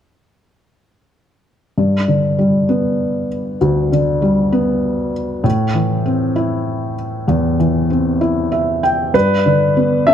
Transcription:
1.78 felt piano G2
2.08 felt piano D3
2.39 felt piano G3
2.69 felt piano B3
3.61 felt piano D2
3.92 felt piano D3
4.22 felt piano G3
4.52 felt piano B3
5.44 felt piano A2
5.74 felt piano E3
6.06 felt piano C4
6.36 felt piano E4
7.28 felt piano E2
7.60 felt piano E3
7.90 felt piano C4
8.21 felt piano E4
8.52 felt piano E5
8.83 felt piano G5
9.14 felt piano G2, grand piano B4
9.46 felt piano D3
9.77 felt piano B3
10.07 felt piano D4, grand piano E5

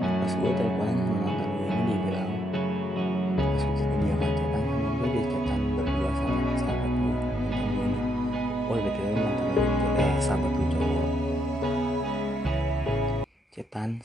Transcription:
Already playing: ambient pad F#3
0.01 grand piano F#2, clean electric guitar F#2 E3 F#3 A3 C#4 F#4, ambient pad F#2 A3 E4, cello A3
0.43 clean electric guitar F#2 E3 F#3 A3 C#4 F#4, grand piano C#3
0.84 grand piano F#2
0.89 cello F#3
1.26 grand piano C#3, clean electric guitar E3 A3 C#4 F#4
1.31 cello E3
1.69 grand piano F#2, clean electric guitar E3 A3 C#4 F#4
2.11 clean electric guitar E3 A3 C#4 F#4
2.53 clean electric guitar F#2 E3 F#3 A3 C#4 F#4, grand piano C#3, cello F#3
2.96 grand piano F#2, clean electric guitar E3 A3 C#4 F#4
3.38 fingered electric bass C#2, grand piano C#3, clean electric guitar C#3 E3 B3 C#4 G#4, cello G#3, ambient pad G#4 C#5 E5 B5
3.80 grand piano C#3
4.00 fingered electric bass D#2
4.20 clean electric guitar C#3 B3 C#4 G#4, grand piano C#3
4.63 cello C#4
5.03 grand piano C#3, clean electric guitar B3 C#4 G#4, cello B3
5.44 fingered electric bass C#2, clean electric guitar B3 C#4 G#4
5.86 fingered electric bass C#2, clean electric guitar C#3 E3 B3 C#4 G#4, cello C#4
6.27 fingered electric bass B1, grand piano B2, clean electric guitar B3 D#4 G#4, ambient pad G#4 B4 D#5
6.68 fingered electric bass B1, clean electric guitar B2 G#3 B3 D#4 G#4, grand piano B2, cello B3
7.10 grand piano B2
7.32 fingered electric bass G#1
7.51 clean electric guitar B2 G#3 B3 D#4 G#4
7.93 grand piano B2
8.33 clean electric guitar G#3 B3 D#4 G#4, cello B3
8.74 fingered electric bass B1, cello G#3, clean electric guitar B3 D#4 G#4
9.15 clean electric guitar B2 G#3 B3 D#4 G#4, grand piano B2, cello C#4
9.56 fingered electric bass B1, grand piano G#3, clean electric guitar B3 D#4 G#4
9.98 fingered electric bass C#2, clean electric guitar C#3 E3 B3 C#4 G#4, grand piano C#3, cello B3, ambient pad C#5 E5
10.39 grand piano C#3
10.60 fingered electric bass D#2
10.80 clean electric guitar C#3 B3 C#4 G#4, grand piano C#3
11.62 grand piano C#3, cello B3, clean electric guitar B3 C#4 G#4
12.03 fingered electric bass C#2, cello G#3, clean electric guitar B3 C#4 G#4
12.45 fingered electric bass C#2, clean electric guitar C#3 E3 B3 C#4 G#4, cello E3
12.86 fingered electric bass A1, grand piano C#3, clean electric guitar B3 C#4 G#4

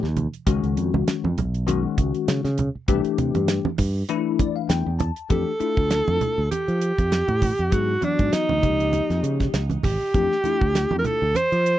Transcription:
0.03 fingered electric bass D#2, snare
0.17 closed hi-hat, high conga, low conga
0.33 closed hi-hat
0.47 fingered electric bass C#2, tine electric piano D#3 G#3 C#4 F#4, kick, closed hi-hat
0.63 fingered electric bass C#2, closed hi-hat
0.77 fingered electric bass F2, closed hi-hat
0.94 fingered electric bass C#2, high conga
1.08 muted fingered electric bass stroke, snare, closed hi-hat
1.24 fingered electric bass F2, high conga
1.38 fingered electric bass B1, closed hi-hat, low conga
1.54 closed hi-hat
1.67 tine electric piano D#3 G#3 C#4 F#4, closed hi-hat, high conga
1.98 fingered electric bass C#2, kick, closed hi-hat
2.14 closed hi-hat
2.28 fingered electric bass C#3, snare, closed hi-hat
2.44 fingered electric bass C#3, snare, closed hi-hat
2.58 closed hi-hat, high conga, low conga
2.75 muted fingered electric bass stroke
2.88 fingered electric bass C2, tine electric piano E3 A3 D4 G4, kick, closed hi-hat, low conga
3.05 muted fingered electric bass stroke, closed hi-hat
3.18 fingered electric bass C3, closed hi-hat, low conga
3.35 fingered electric bass G2, closed hi-hat, high conga
3.48 snare, closed hi-hat
3.65 high conga
3.78 fingered electric bass G2, kick, open hi-hat, low conga
4.09 tine electric piano E3 A3 D4 E4, closed hi-hat
4.39 tine electric piano D5, kick, closed hi-hat, high conga
4.56 tine electric piano F5
4.69 fingered electric bass E2, tine electric piano G5, snare, closed hi-hat
4.86 fingered electric bass E2
4.99 tine electric piano A5, closed hi-hat, high conga, low conga
5.16 closed hi-hat
5.29 fingered electric bass F2, tine electric piano E3 A3 D4 G4, alto saxophone A4, kick, closed hi-hat
5.60 tine electric piano A3 D4 E4 F4, muted fingered electric bass stroke, closed hi-hat
5.77 fingered electric bass D2, kick
5.91 snare, closed hi-hat
6.08 fingered electric bass F2, high conga
6.21 closed hi-hat, low conga
6.38 fingered electric bass D2
6.51 alto saxophone G4, closed hi-hat, high conga
6.68 fingered electric bass F3, closed hi-hat
6.81 closed hi-hat
6.98 fingered electric bass F2, kick, closed hi-hat
7.12 snare, closed hi-hat
7.28 fingered electric bass A2, closed hi-hat, high conga
7.42 kick, open hi-hat, high conga, low conga
7.58 fingered electric bass F2, closed hi-hat
7.71 fingered electric bass G#2, tine electric piano F#3 B3 E4 G#4, alto saxophone F#4, kick, closed hi-hat
8.01 tine electric piano E3 F#3 B3 F#4, alto saxophone D4, closed hi-hat, high conga
8.19 fingered electric bass G#2, kick, closed hi-hat
8.33 alto saxophone D#4, muted fingered electric bass stroke, snare, closed hi-hat
8.49 fingered electric bass D2, high conga
8.62 fingered electric bass C#2, tine electric piano F3 A#3 D#4 G4, kick, closed hi-hat, low conga
8.80 closed hi-hat
8.93 closed hi-hat, high conga
9.10 fingered electric bass F2, snare, closed hi-hat
9.23 fingered electric bass C#3, closed hi-hat
9.40 kick, snare, closed hi-hat, low conga
9.54 fingered electric bass C#2, snare, closed hi-hat
9.70 closed hi-hat, high conga
9.83 fingered electric bass G#1, alto saxophone G4, kick, open hi-hat, high conga, low conga
10.14 fingered electric bass F2, tine electric piano E3 A3 D4 G4, kick, closed hi-hat
10.32 snare
10.44 tine electric piano A3 D4 E4 F4, muted fingered electric bass stroke, closed hi-hat, high conga
10.61 fingered electric bass D2, kick
10.75 snare, closed hi-hat
10.91 fingered electric bass F2, high conga
10.99 alto saxophone A#4
11.04 alto saxophone A4, closed hi-hat, low conga
11.22 fingered electric bass D2
11.35 alto saxophone C5, closed hi-hat, high conga
11.52 fingered electric bass F3, closed hi-hat
11.66 closed hi-hat

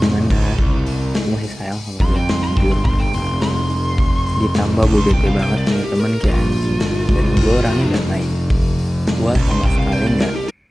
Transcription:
Already playing: picked electric bass F1
0.02 snare, open hi-hat
0.30 picked electric bass C#2, kick, crash
0.59 picked electric bass C2, kick
0.86 open hi-hat
1.15 snare, open hi-hat
1.44 open hi-hat
1.72 open hi-hat
2.00 picked electric bass F2, lead electric guitar C6, kick, open hi-hat
2.16 lead electric guitar G5
2.29 lead electric guitar C6, snare, open hi-hat
2.44 lead electric guitar C6
2.57 picked electric bass G1, lead electric guitar G5, kick, open hi-hat
2.71 lead electric guitar C6
2.85 picked electric bass G1, lead electric guitar C6, kick, open hi-hat
3.00 lead electric guitar G5
3.13 picked electric bass F1, lead electric guitar C6, open hi-hat
3.42 lead electric guitar C6, snare, open hi-hat
3.70 open hi-hat
3.98 kick, open hi-hat
4.26 open hi-hat
4.54 snare, open hi-hat
4.82 picked electric bass C#2, kick, crash
4.98 lead electric guitar C6
5.11 picked electric bass C2, lead electric guitar G5, kick
5.27 lead electric guitar F5
5.39 lead electric guitar G5, open hi-hat
5.57 lead electric guitar D5
5.67 snare, open hi-hat
5.71 lead electric guitar A#4
5.84 lead electric guitar G4
5.95 open hi-hat
6.00 lead electric guitar A#4
6.23 picked electric bass A#1, kick, open hi-hat
6.28 lead electric guitar F4
6.52 open hi-hat
6.80 picked electric bass G1, snare, open hi-hat
7.09 picked electric bass C2, kick, open hi-hat
7.37 picked electric bass G1, kick, crash
7.65 picked electric bass F1, open hi-hat
7.94 snare, open hi-hat
8.22 open hi-hat
8.50 kick, open hi-hat
8.78 open hi-hat
9.07 snare, open hi-hat
9.35 picked electric bass C#2, kick, crash
9.51 lead electric guitar C6
9.63 picked electric bass C2, lead electric guitar G5, kick
9.79 lead electric guitar F5
9.92 lead electric guitar G5, open hi-hat
10.07 lead electric guitar D5
10.20 lead electric guitar A#4, snare, open hi-hat
10.36 lead electric guitar G4

